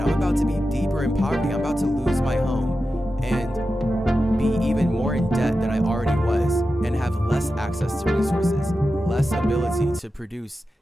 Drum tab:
T2 |---------o-o----|--------------o-|---------o-o----|--------------o-|

T2 |---------o-o----|